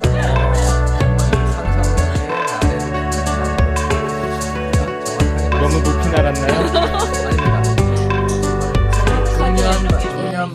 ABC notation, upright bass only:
X:1
M:4/4
L:1/8
Q:"Swing 16ths" 1/4=93
K:Dlyd
V:1 name="Upright bass" clef=bass
B,,,3 B,,, B,,, F,,, E,, z | D,,3 D,,4 z | D,,3 D,,4 A,,, | =G,,,3 G,,,4 z |]